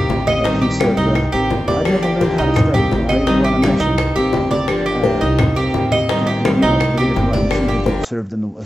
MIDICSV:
0, 0, Header, 1, 6, 480
1, 0, Start_track
1, 0, Tempo, 353357
1, 603, Time_signature, 4, 2, 24, 8
1, 10931, End_track
2, 0, Start_track
2, 0, Title_t, "Cuban tres"
2, 0, Program_c, 0, 25
2, 0, Note_on_c, 0, 67, 84
2, 350, Note_off_c, 0, 67, 0
2, 366, Note_on_c, 0, 75, 87
2, 598, Note_off_c, 0, 75, 0
2, 600, Note_on_c, 0, 63, 70
2, 834, Note_off_c, 0, 63, 0
2, 836, Note_on_c, 0, 67, 70
2, 1305, Note_off_c, 0, 67, 0
2, 1320, Note_on_c, 0, 63, 79
2, 1787, Note_off_c, 0, 63, 0
2, 1797, Note_on_c, 0, 67, 85
2, 2265, Note_off_c, 0, 67, 0
2, 2279, Note_on_c, 0, 74, 84
2, 2746, Note_off_c, 0, 74, 0
2, 2752, Note_on_c, 0, 67, 78
2, 3222, Note_off_c, 0, 67, 0
2, 3238, Note_on_c, 0, 63, 85
2, 3705, Note_off_c, 0, 63, 0
2, 3721, Note_on_c, 0, 67, 78
2, 4187, Note_off_c, 0, 67, 0
2, 4196, Note_on_c, 0, 75, 77
2, 4432, Note_off_c, 0, 75, 0
2, 4440, Note_on_c, 0, 63, 77
2, 4674, Note_off_c, 0, 63, 0
2, 4677, Note_on_c, 0, 67, 75
2, 5145, Note_off_c, 0, 67, 0
2, 5161, Note_on_c, 0, 63, 80
2, 5627, Note_off_c, 0, 63, 0
2, 5646, Note_on_c, 0, 67, 80
2, 6109, Note_off_c, 0, 67, 0
2, 6129, Note_on_c, 0, 74, 79
2, 6591, Note_off_c, 0, 74, 0
2, 6600, Note_on_c, 0, 67, 73
2, 7066, Note_off_c, 0, 67, 0
2, 7078, Note_on_c, 0, 63, 82
2, 7545, Note_off_c, 0, 63, 0
2, 7557, Note_on_c, 0, 67, 76
2, 8024, Note_off_c, 0, 67, 0
2, 8039, Note_on_c, 0, 75, 86
2, 8273, Note_off_c, 0, 75, 0
2, 8281, Note_on_c, 0, 63, 72
2, 8513, Note_on_c, 0, 67, 78
2, 8514, Note_off_c, 0, 63, 0
2, 8982, Note_off_c, 0, 67, 0
2, 8998, Note_on_c, 0, 63, 88
2, 9465, Note_off_c, 0, 63, 0
2, 9475, Note_on_c, 0, 67, 78
2, 9944, Note_off_c, 0, 67, 0
2, 9960, Note_on_c, 0, 74, 81
2, 10426, Note_off_c, 0, 74, 0
2, 10438, Note_on_c, 0, 67, 72
2, 10906, Note_off_c, 0, 67, 0
2, 10931, End_track
3, 0, Start_track
3, 0, Title_t, "Steel-string acoustic guitar"
3, 0, Program_c, 1, 25
3, 126, Note_on_c, 1, 51, 47
3, 132, Note_on_c, 1, 58, 55
3, 141, Note_on_c, 1, 60, 60
3, 142, Note_on_c, 1, 67, 54
3, 350, Note_off_c, 1, 67, 0
3, 355, Note_off_c, 1, 51, 0
3, 358, Note_off_c, 1, 58, 0
3, 363, Note_off_c, 1, 60, 0
3, 366, Note_on_c, 1, 67, 52
3, 380, Note_on_c, 1, 60, 46
3, 390, Note_on_c, 1, 58, 42
3, 595, Note_off_c, 1, 67, 0
3, 602, Note_off_c, 1, 60, 0
3, 607, Note_off_c, 1, 58, 0
3, 611, Note_on_c, 1, 51, 75
3, 621, Note_on_c, 1, 55, 75
3, 634, Note_on_c, 1, 60, 77
3, 1072, Note_off_c, 1, 51, 0
3, 1082, Note_off_c, 1, 55, 0
3, 1088, Note_on_c, 1, 51, 68
3, 1089, Note_off_c, 1, 60, 0
3, 1100, Note_on_c, 1, 55, 74
3, 1107, Note_on_c, 1, 60, 78
3, 1310, Note_off_c, 1, 60, 0
3, 1316, Note_off_c, 1, 51, 0
3, 1322, Note_off_c, 1, 55, 0
3, 1326, Note_on_c, 1, 60, 48
3, 1350, Note_on_c, 1, 55, 38
3, 1555, Note_off_c, 1, 60, 0
3, 1567, Note_off_c, 1, 55, 0
3, 1801, Note_on_c, 1, 67, 65
3, 1807, Note_on_c, 1, 60, 65
3, 1814, Note_on_c, 1, 58, 62
3, 1817, Note_on_c, 1, 51, 62
3, 2021, Note_off_c, 1, 51, 0
3, 2027, Note_off_c, 1, 58, 0
3, 2032, Note_off_c, 1, 67, 0
3, 2035, Note_off_c, 1, 60, 0
3, 2037, Note_on_c, 1, 51, 53
3, 2043, Note_on_c, 1, 58, 55
3, 2048, Note_on_c, 1, 60, 53
3, 2270, Note_off_c, 1, 51, 0
3, 2273, Note_off_c, 1, 58, 0
3, 2276, Note_off_c, 1, 60, 0
3, 2280, Note_on_c, 1, 67, 51
3, 2294, Note_on_c, 1, 60, 47
3, 2303, Note_on_c, 1, 58, 40
3, 2512, Note_off_c, 1, 67, 0
3, 2519, Note_off_c, 1, 60, 0
3, 2520, Note_on_c, 1, 50, 72
3, 2523, Note_off_c, 1, 58, 0
3, 2526, Note_on_c, 1, 53, 67
3, 2537, Note_on_c, 1, 62, 86
3, 2538, Note_on_c, 1, 58, 72
3, 2540, Note_on_c, 1, 67, 84
3, 2979, Note_off_c, 1, 50, 0
3, 2986, Note_off_c, 1, 58, 0
3, 2987, Note_off_c, 1, 53, 0
3, 2995, Note_on_c, 1, 50, 74
3, 2996, Note_off_c, 1, 62, 0
3, 2996, Note_off_c, 1, 67, 0
3, 3002, Note_on_c, 1, 58, 73
3, 3003, Note_on_c, 1, 53, 79
3, 3012, Note_on_c, 1, 62, 80
3, 3012, Note_on_c, 1, 67, 75
3, 3224, Note_off_c, 1, 67, 0
3, 3229, Note_off_c, 1, 50, 0
3, 3232, Note_off_c, 1, 58, 0
3, 3233, Note_off_c, 1, 53, 0
3, 3237, Note_off_c, 1, 62, 0
3, 3240, Note_on_c, 1, 67, 47
3, 3255, Note_on_c, 1, 62, 44
3, 3471, Note_off_c, 1, 67, 0
3, 3479, Note_off_c, 1, 62, 0
3, 3726, Note_on_c, 1, 67, 68
3, 3734, Note_on_c, 1, 60, 63
3, 3738, Note_on_c, 1, 58, 68
3, 3744, Note_on_c, 1, 51, 55
3, 3941, Note_off_c, 1, 51, 0
3, 3948, Note_off_c, 1, 58, 0
3, 3954, Note_off_c, 1, 67, 0
3, 3958, Note_off_c, 1, 60, 0
3, 3958, Note_on_c, 1, 51, 51
3, 3964, Note_on_c, 1, 58, 50
3, 3976, Note_on_c, 1, 60, 56
3, 3981, Note_on_c, 1, 67, 64
3, 4183, Note_off_c, 1, 67, 0
3, 4190, Note_off_c, 1, 51, 0
3, 4193, Note_off_c, 1, 58, 0
3, 4199, Note_off_c, 1, 60, 0
3, 4199, Note_on_c, 1, 67, 55
3, 4214, Note_on_c, 1, 60, 48
3, 4219, Note_on_c, 1, 58, 40
3, 4431, Note_off_c, 1, 67, 0
3, 4433, Note_on_c, 1, 51, 73
3, 4438, Note_off_c, 1, 60, 0
3, 4441, Note_off_c, 1, 58, 0
3, 4446, Note_on_c, 1, 55, 83
3, 4452, Note_on_c, 1, 60, 83
3, 4904, Note_off_c, 1, 51, 0
3, 4914, Note_off_c, 1, 55, 0
3, 4917, Note_off_c, 1, 60, 0
3, 4921, Note_on_c, 1, 51, 68
3, 4928, Note_on_c, 1, 55, 75
3, 4938, Note_on_c, 1, 60, 83
3, 5142, Note_off_c, 1, 60, 0
3, 5151, Note_off_c, 1, 51, 0
3, 5155, Note_off_c, 1, 55, 0
3, 5158, Note_on_c, 1, 60, 42
3, 5178, Note_on_c, 1, 55, 39
3, 5390, Note_off_c, 1, 60, 0
3, 5400, Note_off_c, 1, 55, 0
3, 5651, Note_on_c, 1, 67, 71
3, 5659, Note_on_c, 1, 60, 70
3, 5665, Note_on_c, 1, 58, 58
3, 5671, Note_on_c, 1, 51, 55
3, 5868, Note_off_c, 1, 51, 0
3, 5870, Note_off_c, 1, 58, 0
3, 5876, Note_off_c, 1, 67, 0
3, 5880, Note_off_c, 1, 60, 0
3, 5884, Note_on_c, 1, 51, 53
3, 5887, Note_on_c, 1, 58, 54
3, 5897, Note_on_c, 1, 60, 55
3, 5903, Note_on_c, 1, 67, 55
3, 6103, Note_off_c, 1, 67, 0
3, 6113, Note_off_c, 1, 51, 0
3, 6114, Note_off_c, 1, 58, 0
3, 6115, Note_off_c, 1, 60, 0
3, 6120, Note_on_c, 1, 67, 47
3, 6131, Note_on_c, 1, 60, 45
3, 6141, Note_on_c, 1, 58, 40
3, 6349, Note_off_c, 1, 58, 0
3, 6351, Note_off_c, 1, 67, 0
3, 6355, Note_on_c, 1, 50, 74
3, 6356, Note_off_c, 1, 60, 0
3, 6358, Note_on_c, 1, 53, 73
3, 6365, Note_on_c, 1, 58, 78
3, 6372, Note_on_c, 1, 62, 75
3, 6372, Note_on_c, 1, 67, 74
3, 6828, Note_off_c, 1, 50, 0
3, 6830, Note_off_c, 1, 53, 0
3, 6833, Note_off_c, 1, 58, 0
3, 6837, Note_off_c, 1, 62, 0
3, 6837, Note_off_c, 1, 67, 0
3, 6842, Note_on_c, 1, 50, 69
3, 6845, Note_on_c, 1, 53, 68
3, 6852, Note_on_c, 1, 58, 70
3, 6854, Note_on_c, 1, 62, 79
3, 6860, Note_on_c, 1, 67, 76
3, 7072, Note_off_c, 1, 50, 0
3, 7073, Note_off_c, 1, 53, 0
3, 7075, Note_off_c, 1, 67, 0
3, 7077, Note_off_c, 1, 58, 0
3, 7078, Note_off_c, 1, 62, 0
3, 7091, Note_on_c, 1, 67, 50
3, 7099, Note_on_c, 1, 62, 44
3, 7106, Note_on_c, 1, 58, 36
3, 7316, Note_off_c, 1, 58, 0
3, 7316, Note_off_c, 1, 67, 0
3, 7320, Note_off_c, 1, 62, 0
3, 7557, Note_on_c, 1, 67, 67
3, 7567, Note_on_c, 1, 60, 66
3, 7577, Note_on_c, 1, 58, 55
3, 7581, Note_on_c, 1, 51, 54
3, 7784, Note_off_c, 1, 51, 0
3, 7789, Note_off_c, 1, 67, 0
3, 7794, Note_off_c, 1, 60, 0
3, 7796, Note_off_c, 1, 58, 0
3, 7800, Note_on_c, 1, 51, 54
3, 7812, Note_on_c, 1, 58, 60
3, 7819, Note_on_c, 1, 60, 56
3, 7823, Note_on_c, 1, 67, 51
3, 8028, Note_off_c, 1, 67, 0
3, 8031, Note_off_c, 1, 51, 0
3, 8037, Note_off_c, 1, 58, 0
3, 8040, Note_off_c, 1, 60, 0
3, 8044, Note_on_c, 1, 67, 53
3, 8058, Note_on_c, 1, 60, 46
3, 8063, Note_on_c, 1, 58, 41
3, 8273, Note_off_c, 1, 67, 0
3, 8280, Note_off_c, 1, 60, 0
3, 8282, Note_off_c, 1, 58, 0
3, 8287, Note_on_c, 1, 51, 72
3, 8297, Note_on_c, 1, 55, 69
3, 8303, Note_on_c, 1, 60, 85
3, 8751, Note_off_c, 1, 51, 0
3, 8759, Note_off_c, 1, 55, 0
3, 8762, Note_off_c, 1, 60, 0
3, 8768, Note_on_c, 1, 51, 70
3, 8778, Note_on_c, 1, 55, 74
3, 8785, Note_on_c, 1, 60, 76
3, 8984, Note_off_c, 1, 60, 0
3, 8995, Note_off_c, 1, 51, 0
3, 9000, Note_off_c, 1, 55, 0
3, 9001, Note_on_c, 1, 60, 52
3, 9021, Note_on_c, 1, 55, 37
3, 9231, Note_off_c, 1, 60, 0
3, 9241, Note_off_c, 1, 55, 0
3, 9497, Note_on_c, 1, 67, 68
3, 9504, Note_on_c, 1, 60, 67
3, 9513, Note_on_c, 1, 58, 69
3, 9518, Note_on_c, 1, 51, 54
3, 9719, Note_off_c, 1, 51, 0
3, 9720, Note_off_c, 1, 67, 0
3, 9723, Note_off_c, 1, 60, 0
3, 9727, Note_off_c, 1, 58, 0
3, 9736, Note_on_c, 1, 51, 48
3, 9745, Note_on_c, 1, 58, 53
3, 9755, Note_on_c, 1, 60, 59
3, 9756, Note_on_c, 1, 67, 51
3, 9959, Note_off_c, 1, 51, 0
3, 9960, Note_off_c, 1, 67, 0
3, 9963, Note_off_c, 1, 58, 0
3, 9969, Note_off_c, 1, 60, 0
3, 9977, Note_on_c, 1, 67, 52
3, 9986, Note_on_c, 1, 60, 46
3, 9996, Note_on_c, 1, 58, 41
3, 10200, Note_off_c, 1, 67, 0
3, 10204, Note_off_c, 1, 60, 0
3, 10205, Note_off_c, 1, 58, 0
3, 10210, Note_on_c, 1, 50, 76
3, 10213, Note_on_c, 1, 53, 73
3, 10222, Note_on_c, 1, 58, 74
3, 10223, Note_on_c, 1, 62, 73
3, 10232, Note_on_c, 1, 67, 83
3, 10666, Note_off_c, 1, 50, 0
3, 10671, Note_off_c, 1, 53, 0
3, 10678, Note_off_c, 1, 58, 0
3, 10683, Note_off_c, 1, 62, 0
3, 10683, Note_on_c, 1, 50, 72
3, 10687, Note_off_c, 1, 67, 0
3, 10688, Note_on_c, 1, 53, 70
3, 10694, Note_on_c, 1, 58, 72
3, 10700, Note_on_c, 1, 62, 73
3, 10704, Note_on_c, 1, 67, 80
3, 10913, Note_off_c, 1, 50, 0
3, 10914, Note_off_c, 1, 67, 0
3, 10915, Note_off_c, 1, 53, 0
3, 10918, Note_off_c, 1, 58, 0
3, 10921, Note_off_c, 1, 62, 0
3, 10931, End_track
4, 0, Start_track
4, 0, Title_t, "Upright bass"
4, 0, Program_c, 2, 32
4, 116, Note_on_c, 2, 33, 79
4, 1241, Note_off_c, 2, 33, 0
4, 1315, Note_on_c, 2, 36, 88
4, 1765, Note_off_c, 2, 36, 0
4, 1808, Note_on_c, 2, 33, 70
4, 2028, Note_off_c, 2, 33, 0
4, 2049, Note_on_c, 2, 31, 84
4, 3167, Note_off_c, 2, 31, 0
4, 3249, Note_on_c, 2, 36, 94
4, 3915, Note_off_c, 2, 36, 0
4, 3964, Note_on_c, 2, 33, 82
4, 5084, Note_off_c, 2, 33, 0
4, 5164, Note_on_c, 2, 36, 92
4, 5609, Note_off_c, 2, 36, 0
4, 5643, Note_on_c, 2, 33, 69
4, 5865, Note_off_c, 2, 33, 0
4, 5892, Note_on_c, 2, 31, 88
4, 7008, Note_off_c, 2, 31, 0
4, 7088, Note_on_c, 2, 36, 93
4, 7754, Note_off_c, 2, 36, 0
4, 7803, Note_on_c, 2, 33, 82
4, 8923, Note_off_c, 2, 33, 0
4, 9003, Note_on_c, 2, 36, 87
4, 9672, Note_off_c, 2, 36, 0
4, 9724, Note_on_c, 2, 31, 82
4, 10845, Note_off_c, 2, 31, 0
4, 10931, End_track
5, 0, Start_track
5, 0, Title_t, "Muted steel-string acoustic guitar strokes"
5, 1570, Note_on_c, 9, 29, 54
5, 1706, Note_off_c, 9, 29, 0
5, 3482, Note_on_c, 9, 29, 53
5, 3618, Note_off_c, 9, 29, 0
5, 5409, Note_on_c, 9, 29, 57
5, 5544, Note_off_c, 9, 29, 0
5, 7332, Note_on_c, 9, 29, 55
5, 7468, Note_off_c, 9, 29, 0
5, 9255, Note_on_c, 9, 29, 52
5, 9391, Note_off_c, 9, 29, 0
5, 10931, End_track
6, 0, Start_track
6, 0, Title_t, "Drums"
6, 132, Note_on_c, 9, 60, 39
6, 132, Note_on_c, 9, 61, 98
6, 135, Note_on_c, 9, 63, 86
6, 268, Note_off_c, 9, 60, 0
6, 268, Note_off_c, 9, 61, 0
6, 271, Note_off_c, 9, 63, 0
6, 374, Note_on_c, 9, 60, 35
6, 374, Note_on_c, 9, 63, 86
6, 377, Note_on_c, 9, 75, 70
6, 510, Note_off_c, 9, 60, 0
6, 510, Note_off_c, 9, 63, 0
6, 513, Note_off_c, 9, 75, 0
6, 608, Note_on_c, 9, 63, 35
6, 616, Note_on_c, 9, 60, 68
6, 744, Note_off_c, 9, 63, 0
6, 752, Note_off_c, 9, 60, 0
6, 856, Note_on_c, 9, 63, 30
6, 992, Note_off_c, 9, 63, 0
6, 1089, Note_on_c, 9, 75, 67
6, 1095, Note_on_c, 9, 60, 65
6, 1096, Note_on_c, 9, 63, 94
6, 1225, Note_off_c, 9, 75, 0
6, 1231, Note_off_c, 9, 60, 0
6, 1232, Note_off_c, 9, 63, 0
6, 1334, Note_on_c, 9, 63, 33
6, 1335, Note_on_c, 9, 60, 33
6, 1470, Note_off_c, 9, 63, 0
6, 1471, Note_off_c, 9, 60, 0
6, 1563, Note_on_c, 9, 63, 32
6, 1567, Note_on_c, 9, 60, 62
6, 1574, Note_on_c, 9, 75, 65
6, 1699, Note_off_c, 9, 63, 0
6, 1703, Note_off_c, 9, 60, 0
6, 1710, Note_off_c, 9, 75, 0
6, 1806, Note_on_c, 9, 63, 37
6, 1813, Note_on_c, 9, 60, 32
6, 1942, Note_off_c, 9, 63, 0
6, 1949, Note_off_c, 9, 60, 0
6, 2043, Note_on_c, 9, 63, 78
6, 2049, Note_on_c, 9, 60, 38
6, 2049, Note_on_c, 9, 61, 91
6, 2179, Note_off_c, 9, 63, 0
6, 2184, Note_off_c, 9, 60, 0
6, 2184, Note_off_c, 9, 61, 0
6, 2280, Note_on_c, 9, 63, 92
6, 2286, Note_on_c, 9, 60, 38
6, 2416, Note_off_c, 9, 63, 0
6, 2422, Note_off_c, 9, 60, 0
6, 2518, Note_on_c, 9, 60, 67
6, 2523, Note_on_c, 9, 63, 34
6, 2525, Note_on_c, 9, 75, 68
6, 2654, Note_off_c, 9, 60, 0
6, 2659, Note_off_c, 9, 63, 0
6, 2661, Note_off_c, 9, 75, 0
6, 2770, Note_on_c, 9, 63, 32
6, 2906, Note_off_c, 9, 63, 0
6, 3003, Note_on_c, 9, 60, 65
6, 3005, Note_on_c, 9, 63, 64
6, 3138, Note_off_c, 9, 60, 0
6, 3141, Note_off_c, 9, 63, 0
6, 3246, Note_on_c, 9, 60, 35
6, 3260, Note_on_c, 9, 63, 34
6, 3382, Note_off_c, 9, 60, 0
6, 3396, Note_off_c, 9, 63, 0
6, 3478, Note_on_c, 9, 75, 63
6, 3483, Note_on_c, 9, 60, 67
6, 3487, Note_on_c, 9, 63, 35
6, 3487, Note_on_c, 9, 64, 94
6, 3613, Note_off_c, 9, 75, 0
6, 3619, Note_off_c, 9, 60, 0
6, 3623, Note_off_c, 9, 63, 0
6, 3623, Note_off_c, 9, 64, 0
6, 3719, Note_on_c, 9, 60, 32
6, 3732, Note_on_c, 9, 63, 34
6, 3732, Note_on_c, 9, 64, 68
6, 3854, Note_off_c, 9, 60, 0
6, 3868, Note_off_c, 9, 63, 0
6, 3868, Note_off_c, 9, 64, 0
6, 3960, Note_on_c, 9, 60, 38
6, 3960, Note_on_c, 9, 61, 86
6, 3973, Note_on_c, 9, 63, 75
6, 4096, Note_off_c, 9, 60, 0
6, 4096, Note_off_c, 9, 61, 0
6, 4109, Note_off_c, 9, 63, 0
6, 4201, Note_on_c, 9, 75, 67
6, 4203, Note_on_c, 9, 60, 39
6, 4215, Note_on_c, 9, 63, 84
6, 4337, Note_off_c, 9, 75, 0
6, 4338, Note_off_c, 9, 60, 0
6, 4351, Note_off_c, 9, 63, 0
6, 4443, Note_on_c, 9, 60, 72
6, 4467, Note_on_c, 9, 63, 35
6, 4579, Note_off_c, 9, 60, 0
6, 4603, Note_off_c, 9, 63, 0
6, 4712, Note_on_c, 9, 63, 34
6, 4848, Note_off_c, 9, 63, 0
6, 4922, Note_on_c, 9, 75, 62
6, 4929, Note_on_c, 9, 60, 61
6, 4939, Note_on_c, 9, 63, 93
6, 5058, Note_off_c, 9, 75, 0
6, 5065, Note_off_c, 9, 60, 0
6, 5075, Note_off_c, 9, 63, 0
6, 5165, Note_on_c, 9, 60, 34
6, 5179, Note_on_c, 9, 63, 36
6, 5301, Note_off_c, 9, 60, 0
6, 5315, Note_off_c, 9, 63, 0
6, 5405, Note_on_c, 9, 75, 67
6, 5410, Note_on_c, 9, 60, 72
6, 5418, Note_on_c, 9, 63, 35
6, 5541, Note_off_c, 9, 75, 0
6, 5546, Note_off_c, 9, 60, 0
6, 5554, Note_off_c, 9, 63, 0
6, 5646, Note_on_c, 9, 60, 36
6, 5655, Note_on_c, 9, 63, 37
6, 5781, Note_off_c, 9, 60, 0
6, 5790, Note_off_c, 9, 63, 0
6, 5879, Note_on_c, 9, 60, 35
6, 5879, Note_on_c, 9, 61, 91
6, 5897, Note_on_c, 9, 63, 83
6, 6015, Note_off_c, 9, 60, 0
6, 6015, Note_off_c, 9, 61, 0
6, 6032, Note_off_c, 9, 63, 0
6, 6123, Note_on_c, 9, 63, 87
6, 6125, Note_on_c, 9, 60, 34
6, 6259, Note_off_c, 9, 63, 0
6, 6261, Note_off_c, 9, 60, 0
6, 6357, Note_on_c, 9, 60, 65
6, 6367, Note_on_c, 9, 75, 63
6, 6368, Note_on_c, 9, 63, 36
6, 6493, Note_off_c, 9, 60, 0
6, 6503, Note_off_c, 9, 75, 0
6, 6504, Note_off_c, 9, 63, 0
6, 6605, Note_on_c, 9, 63, 35
6, 6741, Note_off_c, 9, 63, 0
6, 6840, Note_on_c, 9, 60, 66
6, 6843, Note_on_c, 9, 63, 60
6, 6976, Note_off_c, 9, 60, 0
6, 6978, Note_off_c, 9, 63, 0
6, 7078, Note_on_c, 9, 60, 38
6, 7085, Note_on_c, 9, 63, 31
6, 7214, Note_off_c, 9, 60, 0
6, 7220, Note_off_c, 9, 63, 0
6, 7317, Note_on_c, 9, 60, 65
6, 7323, Note_on_c, 9, 63, 32
6, 7323, Note_on_c, 9, 64, 90
6, 7324, Note_on_c, 9, 75, 63
6, 7453, Note_off_c, 9, 60, 0
6, 7459, Note_off_c, 9, 63, 0
6, 7459, Note_off_c, 9, 64, 0
6, 7460, Note_off_c, 9, 75, 0
6, 7555, Note_on_c, 9, 60, 32
6, 7563, Note_on_c, 9, 63, 34
6, 7691, Note_off_c, 9, 60, 0
6, 7699, Note_off_c, 9, 63, 0
6, 7799, Note_on_c, 9, 60, 36
6, 7799, Note_on_c, 9, 61, 89
6, 7799, Note_on_c, 9, 63, 79
6, 7934, Note_off_c, 9, 60, 0
6, 7934, Note_off_c, 9, 61, 0
6, 7935, Note_off_c, 9, 63, 0
6, 8036, Note_on_c, 9, 63, 77
6, 8041, Note_on_c, 9, 60, 38
6, 8044, Note_on_c, 9, 75, 67
6, 8172, Note_off_c, 9, 63, 0
6, 8177, Note_off_c, 9, 60, 0
6, 8180, Note_off_c, 9, 75, 0
6, 8277, Note_on_c, 9, 60, 76
6, 8287, Note_on_c, 9, 63, 36
6, 8413, Note_off_c, 9, 60, 0
6, 8422, Note_off_c, 9, 63, 0
6, 8526, Note_on_c, 9, 63, 34
6, 8662, Note_off_c, 9, 63, 0
6, 8761, Note_on_c, 9, 60, 64
6, 8762, Note_on_c, 9, 63, 95
6, 8772, Note_on_c, 9, 75, 66
6, 8897, Note_off_c, 9, 60, 0
6, 8898, Note_off_c, 9, 63, 0
6, 8908, Note_off_c, 9, 75, 0
6, 9008, Note_on_c, 9, 60, 33
6, 9144, Note_off_c, 9, 60, 0
6, 9241, Note_on_c, 9, 75, 69
6, 9248, Note_on_c, 9, 60, 65
6, 9251, Note_on_c, 9, 63, 34
6, 9376, Note_off_c, 9, 75, 0
6, 9383, Note_off_c, 9, 60, 0
6, 9386, Note_off_c, 9, 63, 0
6, 9489, Note_on_c, 9, 60, 32
6, 9502, Note_on_c, 9, 63, 33
6, 9625, Note_off_c, 9, 60, 0
6, 9638, Note_off_c, 9, 63, 0
6, 9730, Note_on_c, 9, 60, 39
6, 9730, Note_on_c, 9, 61, 95
6, 9737, Note_on_c, 9, 63, 75
6, 9866, Note_off_c, 9, 60, 0
6, 9866, Note_off_c, 9, 61, 0
6, 9873, Note_off_c, 9, 63, 0
6, 9972, Note_on_c, 9, 60, 32
6, 9973, Note_on_c, 9, 63, 95
6, 10107, Note_off_c, 9, 60, 0
6, 10109, Note_off_c, 9, 63, 0
6, 10198, Note_on_c, 9, 60, 75
6, 10207, Note_on_c, 9, 75, 66
6, 10216, Note_on_c, 9, 63, 35
6, 10334, Note_off_c, 9, 60, 0
6, 10342, Note_off_c, 9, 75, 0
6, 10352, Note_off_c, 9, 63, 0
6, 10448, Note_on_c, 9, 63, 35
6, 10583, Note_off_c, 9, 63, 0
6, 10679, Note_on_c, 9, 63, 59
6, 10681, Note_on_c, 9, 60, 67
6, 10815, Note_off_c, 9, 63, 0
6, 10817, Note_off_c, 9, 60, 0
6, 10931, End_track
0, 0, End_of_file